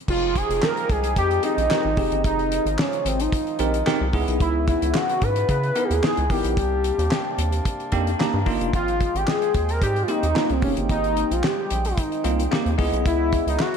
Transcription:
0.08 analog synth bass F1, harmonium F3 G#3 D#4 G4, analog synth lead F4, kick, crash
0.35 analog synth lead G#4, kick, closed hi-hat
0.50 analog synth bass F1, closed hi-hat
0.63 analog synth lead A#4, snare, clap
0.77 closed hi-hat
0.89 analog synth bass C2, analog synth lead G#4, kick, closed hi-hat
1.04 closed hi-hat
1.16 analog synth bass F2, analog synth lead G4, kick, closed hi-hat
1.31 closed hi-hat
1.43 tine electric piano C4 D#4 G4 G#4, analog synth lead D#4, closed hi-hat
1.58 analog synth bass A#1, closed hi-hat
1.70 tine electric piano C4 D#4 G4 A#4, snare, clap
1.85 analog synth bass G#1
1.97 analog synth bass F1, tine electric piano C4 D#4 G4 G#4, kick, open hi-hat
2.12 analog synth bass G1, closed hi-hat
2.24 analog synth bass F1, analog synth lead D#4, harmonium F4, kick, closed hi-hat
2.39 closed hi-hat
2.52 closed hi-hat
2.65 analog synth bass G#1, closed hi-hat
2.79 analog synth lead C#4, snare, clap
2.93 closed hi-hat
3.05 analog synth bass G#1, analog synth lead C4, closed hi-hat
3.20 analog synth lead D#4, closed hi-hat
3.32 kick, closed hi-hat
3.47 closed hi-hat
3.59 analog synth bass A#1, tine electric piano C4 D#4 G4 A#4, closed hi-hat
3.74 closed hi-hat
3.86 tine electric piano C4 D#4 G4 A#4, snare, clap
4.01 analog synth bass C2
4.13 analog synth bass C#2, harmonium C#3 E3 B3, tine electric piano B3 D#4 E4 G#4, kick, open hi-hat
4.28 analog synth bass B1, closed hi-hat
4.40 analog synth bass C#2, analog synth lead E4, kick, closed hi-hat
4.67 analog synth lead E4, kick, closed hi-hat
4.82 analog synth bass C#2, closed hi-hat
4.95 analog synth lead F#4, snare, clap
5.09 closed hi-hat
5.22 analog synth bass G#2, analog synth lead B4, kick, closed hi-hat
5.36 closed hi-hat
5.49 analog synth bass C#3, kick, closed hi-hat
5.63 closed hi-hat
5.75 tine electric piano B3 D#4 E4 A#4, closed hi-hat
5.84 analog synth lead G4
5.90 analog synth bass D#2, analog synth lead G#4, closed hi-hat
6.03 tine electric piano B3 D#4 E4 G#4, snare, clap
6.17 analog synth bass C#2, closed hi-hat
6.30 analog synth bass G#1, tine electric piano B3 D#4 E4 A#4, analog synth lead G4, kick, open hi-hat
6.44 analog synth bass A#1, closed hi-hat
6.57 analog synth bass C2, harmonium C3 A#3 D4, kick, closed hi-hat
6.84 closed hi-hat
6.98 analog synth bass D#2, closed hi-hat
7.12 snare, clap
7.38 analog synth bass D#2, closed hi-hat
7.52 closed hi-hat
7.65 kick, closed hi-hat
7.80 closed hi-hat
7.92 analog synth bass F2, tine electric piano A#3 D4 D#4 G4 G5, kick, closed hi-hat
8.07 closed hi-hat
8.19 tine electric piano A#3 D4 D#4 G4 A#5, snare, clap
8.34 analog synth bass G2
8.46 analog synth bass G1, tine electric piano A#3 D4 D#4 F4, kick, open hi-hat
8.61 analog synth bass F1, closed hi-hat
8.73 analog synth bass G#1, harmonium G#3 C4 G5, analog synth lead F4, kick, closed hi-hat
8.88 closed hi-hat
9.01 kick, closed hi-hat
9.15 analog synth bass G#1, analog synth lead G4, closed hi-hat
9.28 analog synth lead G#4, snare, clap
9.42 closed hi-hat
9.54 analog synth bass D#2, kick, closed hi-hat
9.69 analog synth lead A#4, closed hi-hat
9.82 analog synth bass G#2, analog synth lead G4, kick, closed hi-hat
9.96 closed hi-hat
10.03 analog synth lead F4
10.08 tine electric piano A#3 C4 D#4 G4, analog synth lead D#4, closed hi-hat
10.23 analog synth bass D#2, closed hi-hat
10.35 tine electric piano A#3 C4 D#4 F4, snare, clap
10.49 analog synth bass C2, analog synth lead C4, closed hi-hat
10.61 analog synth bass F1, tine electric piano A#3 C4 D#4 G4, analog synth lead C#4, kick, open hi-hat
10.77 analog synth bass G1, closed hi-hat
10.89 analog synth bass G#1, analog synth lead D#4, kick, closed hi-hat
11.04 closed hi-hat
11.17 closed hi-hat
11.31 analog synth bass A#1, analog synth lead F4, closed hi-hat
11.44 analog synth lead G4, snare, clap
11.70 analog synth bass A#1, closed hi-hat
11.85 analog synth lead D#4, closed hi-hat
11.97 kick, closed hi-hat
12.12 closed hi-hat
12.24 analog synth bass C2, tine electric piano A#3 C4 D#4 F4, closed hi-hat
12.39 closed hi-hat
12.51 tine electric piano A#3 C4 D#4 G4, snare, clap
12.66 analog synth bass D#2, closed hi-hat
12.78 analog synth bass C#2, harmonium C#3 B3 E4, tine electric piano B3 E4 G#4 D#5, kick, open hi-hat
12.93 analog synth bass B1, closed hi-hat
13.06 analog synth bass C#2, analog synth lead E4, kick, closed hi-hat
13.32 kick, closed hi-hat
13.47 analog synth bass C#2, analog synth lead D#4, closed hi-hat
13.60 analog synth lead F#4, snare, clap

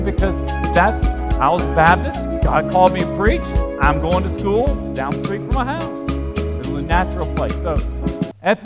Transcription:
Already playing: analog synth bass B1, reed electric piano D#4 F#4 G#4 B4
0.05 nylon-string guitar G#3 B3 D#4, shaker
0.18 analog synth bass C#2, nylon-string guitar C#3 G#3 C#4 E4, reed electric piano C#4 E4 G#4 C5, kick, closed hi-hat, shaker
0.27 reed electric piano C#5
0.34 shaker
0.47 clean electric guitar E4 C#5, soft synth lead G#5, closed hi-hat, shaker
0.61 nylon-string guitar G#3 C#4 E4, cross-stick, shaker
0.73 clean electric guitar E4 B4, soft synth lead F#5, cross-stick, closed hi-hat, tambourine, shaker
0.91 shaker
1.01 analog synth bass B1, nylon-string guitar C#3 G#3 C#4 E4, kick, cross-stick, closed hi-hat, shaker
1.16 clean electric guitar B3 G#4, shaker
1.29 reed electric piano C#4 E4 G#4 C#5, soft synth lead E5, kick, closed hi-hat, shaker
1.46 shaker
1.57 analog synth bass C#2, nylon-string guitar C#3 G#3 C#4, clean electric guitar A3 F#4, reed electric piano C#4 E4 G#4 C#5, soft synth lead G#5, cross-stick, closed hi-hat, shaker
1.61 nylon-string guitar E4
1.74 shaker
1.86 analog synth bass D#2, nylon-string guitar C#3 G#3 C#4 E4, cross-stick, closed hi-hat, tambourine, shaker
2.02 shaker
2.14 analog synth bass B1, soft synth lead E5, closed hi-hat, shaker
2.30 nylon-string guitar G#3 C#4 E4, shaker
2.42 analog synth bass C#2, nylon-string guitar C#3 G#3 C#4 E4, reed electric piano C#4 D#4 G#4 C#5, soft synth lead D#5, kick, closed hi-hat, shaker
2.50 reed electric piano E4
2.58 shaker
2.70 clean electric guitar E4 C#5, soft synth lead C#5, closed hi-hat, shaker
2.86 nylon-string guitar G#3 C#4 E4, cross-stick, shaker
2.98 clean electric guitar E4 B4, soft synth lead D#5, cross-stick, closed hi-hat, tambourine, shaker
3.15 shaker
3.27 analog synth bass B1, nylon-string guitar C#3 G#3 C#4 E4, soft synth lead C#5, kick, closed hi-hat, shaker
3.41 clean electric guitar B3 G#4, shaker
3.52 reed electric piano C#4 E4 G#4 B4, kick, closed hi-hat, shaker
3.70 shaker
3.82 analog synth bass C#2, nylon-string guitar C#3 G#3 C#4 E4, clean electric guitar A3 F#4, reed electric piano C#4 E4 G#4 C#5, kick, cross-stick, closed hi-hat, shaker
3.99 shaker
4.10 analog synth bass D#2, nylon-string guitar C#3 G#3 C#4 E4, cross-stick, closed hi-hat, tambourine, shaker
4.26 shaker
4.38 analog synth bass B1, closed hi-hat, shaker
4.53 nylon-string guitar G#3 C#4 E4, shaker
4.65 analog synth bass C#2, nylon-string guitar C#3 G#3 C#4 E4, reed electric piano C#4 E4 G#4 C#5, kick, closed hi-hat, shaker
4.83 shaker
4.94 nylon-string guitar C#3 G#3 C#4 E4, closed hi-hat, shaker
5.11 cross-stick, shaker
5.24 cross-stick, closed hi-hat, shaker
5.39 shaker
5.50 analog synth bass B1, nylon-string guitar C#3 G#3 C#4 E4, kick, cross-stick, closed hi-hat, shaker
5.65 shaker
5.78 reed electric piano C#4 E4 G#4 C#5, closed hi-hat, shaker
5.95 shaker
6.06 analog synth bass C#2, nylon-string guitar C#3 G#3 C#4 E4, cross-stick, closed hi-hat, shaker
6.24 shaker
6.34 analog synth bass D#2, nylon-string guitar C#3 G#3 C#4 E4, cross-stick, closed hi-hat, shaker
6.51 shaker
6.62 analog synth bass B1, nylon-string guitar C#3 G#3 C#4 E4, closed hi-hat, shaker
6.80 shaker
6.90 analog synth bass C#2, nylon-string guitar C#3 G#3 C#4 E4, reed electric piano C#4 E4 G#4 D#5, kick, closed hi-hat, shaker
7.07 shaker
7.18 nylon-string guitar C#3 G#3 C#4 E4, closed hi-hat, shaker
7.36 cross-stick, shaker
7.49 cross-stick, closed hi-hat, shaker
7.65 shaker
7.75 analog synth bass B1, nylon-string guitar C#3 G#3 C#4 E4, kick, cross-stick, closed hi-hat, shaker
7.90 shaker
8.02 reed electric piano C#4 E4 G#4 E5
8.06 snare
8.21 snare

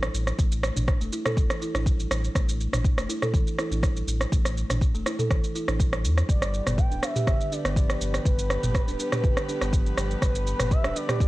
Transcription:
0.03 cross-stick, shaker
0.14 sub bass A1, shaker
0.27 cross-stick, shaker
0.39 sub bass A1, kalimba A3, kick, shaker
0.52 shaker
0.63 cross-stick, shaker
0.76 sub bass A1, kalimba D4, mid tom, shaker
0.88 kick, cross-stick, shaker
1.01 sub bass E1, kalimba A3, shaker
1.13 kalimba E4, shaker
1.25 kalimba A4, cross-stick, mid tom, shaker
1.37 sub bass A1, kalimba E3, kick, shaker
1.50 cross-stick, shaker
1.62 kalimba E4, shaker
1.74 sub bass A1, kalimba D4, cross-stick, shaker
1.86 kalimba G3, kick, shaker
2.00 shaker
2.11 sub bass A1, cross-stick, shaker
2.24 shaker
2.35 sub bass A1, kalimba A3, kick, cross-stick, shaker
2.49 shaker
2.60 shaker
2.73 sub bass A1, kalimba D4, cross-stick, mid tom, shaker
2.84 kick, shaker
2.98 sub bass E1, kalimba A3, cross-stick, shaker
3.09 kalimba E4, shaker
3.22 kalimba A4, cross-stick, mid tom, shaker
3.34 sub bass A1, kalimba E3, kick, shaker
3.47 shaker
3.58 kalimba E4, cross-stick, shaker
3.71 sub bass A1, kalimba D4, shaker
3.83 kick, cross-stick, shaker
3.97 shaker
4.07 sub bass A1, shaker
4.21 cross-stick, shaker
4.32 sub bass A1, kalimba A3, kick, shaker
4.45 cross-stick, shaker
4.57 shaker
4.70 sub bass A1, kalimba D4, cross-stick, mid tom, shaker
4.81 kick, shaker
4.94 sub bass E1, kalimba A3, shaker
5.06 kalimba E4, cross-stick, shaker
5.19 kalimba A4, mid tom, shaker
5.31 sub bass A1, kalimba E3, kick, cross-stick, shaker
5.44 shaker
5.55 kalimba E4, shaker
5.68 sub bass A1, kalimba D4, cross-stick, shaker
5.80 kalimba G3, kick, shaker
5.93 cross-stick, shaker
6.04 sub bass E2, shaker
6.18 cross-stick, shaker
6.29 sub bass G1, string section D3 G3 B3 G4 B4, kalimba G3, analog synth lead D5, kick, shaker
6.42 cross-stick, shaker
6.54 shaker
6.67 sub bass G1, kalimba B3, cross-stick, mid tom, shaker
6.78 analog synth lead G5, kick, shaker
6.91 sub bass D1, kalimba D4, shaker
7.03 kalimba D4, analog synth lead E5, cross-stick, shaker
7.16 kalimba G4, mid tom, shaker
7.27 sub bass G1, kalimba D3, kick, cross-stick, shaker
7.41 shaker
7.52 kalimba D4, analog synth lead D5, shaker
7.65 sub bass G1, kalimba B3, cross-stick, shaker
7.76 kalimba F3, kick, shaker
7.90 cross-stick, shaker
8.01 sub bass G1, shaker
8.14 cross-stick, shaker
8.25 sub bass G1, kalimba G3, analog synth lead B4, kick, shaker
8.39 shaker
8.50 cross-stick, shaker
8.63 sub bass G1, kalimba B3, mid tom, shaker
8.75 kick, cross-stick, shaker
8.87 sub bass D1, kalimba D4, shaker
8.99 kalimba D4, shaker
9.12 kalimba G4, cross-stick, mid tom, shaker
9.24 sub bass G1, kalimba D3, kick, shaker
9.37 cross-stick, shaker
9.49 kalimba D4, shaker
9.61 sub bass G1, kalimba B3, cross-stick, shaker
9.73 kalimba F3, kick, shaker
9.86 shaker
9.97 sub bass G1, cross-stick, shaker
10.11 shaker
10.22 sub bass G1, kalimba G3, analog synth lead B4, kick, cross-stick, shaker
10.35 shaker
10.47 shaker
10.59 sub bass G1, kalimba B3, cross-stick, mid tom, shaker
10.71 analog synth lead E5, kick, shaker
10.84 sub bass D1, kalimba D4, cross-stick, shaker
10.96 kalimba D4, analog synth lead D5, shaker
11.09 kalimba G4, cross-stick, mid tom, shaker
11.20 sub bass G1, kalimba D3, kick, shaker

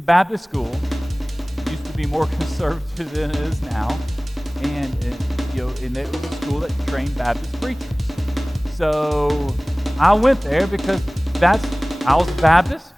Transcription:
0.54 808-style bass C2, kick, ride
0.64 snare
0.73 808-style bass C2, snare, ride
0.83 snare
0.91 snare, ride
1.02 snare
1.10 808-style bass G1, ride
1.20 snare
1.29 ride
1.39 snare
1.48 808-style bass C2, ride
1.58 snare
1.67 snare, ride
1.85 808-style bass G1, snare, ride
1.95 kick
2.03 kick, ride
2.14 snare
2.22 808-style bass C2, snare, ride
2.32 snare
2.41 snare, ride
2.51 snare
2.59 808-style bass G1, kick, ride
2.69 snare
2.97 ride
3.07 snare
3.15 808-style bass G1, ride
3.34 808-style bass A#1, snare, ride
3.44 snare
3.52 808-style bass C2, kick, ride
3.62 snare
3.71 808-style bass C2, snare, ride
3.81 snare
3.90 snare, ride
4.00 snare
4.08 808-style bass G1, ride
4.18 snare
4.27 ride
4.37 snare
4.46 808-style bass C2, snare, ride
4.56 snare
4.64 snare, ride
4.74 snare
4.83 808-style bass G1, snare, ride
4.93 kick
5.02 kick, ride
5.12 snare
5.20 808-style bass C2, snare, ride
5.30 snare
5.39 snare, ride
5.49 snare
5.57 808-style bass G1, kick, ride
5.68 snare
5.76 ride
5.95 808-style bass A#1, ride
6.04 808-style bass D#2, snare
6.13 snare, ride
6.23 snare, ride
6.32 808-style bass G1, snare, ride
6.42 snare, ride
6.50 808-style bass C2, kick, ride
6.61 snare
6.69 808-style bass C2, snare, ride
6.79 snare
6.88 snare, ride
6.98 snare
7.06 808-style bass G1, ride
7.16 snare
7.25 ride
7.35 snare
7.43 808-style bass C2, ride
7.54 snare
7.62 snare, ride
7.81 808-style bass G1, snare, ride
7.91 kick
8.00 kick, ride
8.09 snare
8.18 808-style bass C2, snare, ride
8.28 snare
8.37 snare, ride
8.47 snare
8.55 808-style bass G1, kick, ride
8.65 snare
8.93 ride
9.03 snare
9.11 808-style bass G1, ride
9.30 808-style bass A#1, snare, ride
9.40 snare
9.49 808-style bass C2, kick, ride
9.59 snare
9.67 808-style bass C2, snare, ride
9.77 snare
9.86 snare, ride
9.96 snare
10.04 808-style bass G1, ride
10.15 snare
10.23 ride
10.33 snare
10.42 808-style bass C2, ride
10.52 snare
10.60 snare, ride
10.79 808-style bass G1, snare, ride
10.84 snare, ride
10.89 snare, ride
10.93 snare, ride
10.98 kick, ride
11.08 snare
11.16 808-style bass C2, ride
11.27 snare
11.35 snare, ride
11.45 snare
11.53 808-style bass G1, snare, ride
11.64 snare, ride
11.72 snare, ride
11.82 snare, ride
11.91 snare, ride
12.01 snare, ride
12.10 808-style bass G1, snare, ride
12.20 808-style bass G1, snare, ride
12.28 808-style bass A#1, snare, ride
12.38 snare, ride
12.47 808-style bass C2, kick, ride
12.57 snare
12.65 808-style bass C2, snare, ride

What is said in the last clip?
Baptist school. It used to be more conservative than it is now. And, uh, you know, and it was a school that trained Baptist preachers. So I went there because that's, I was a Baptist.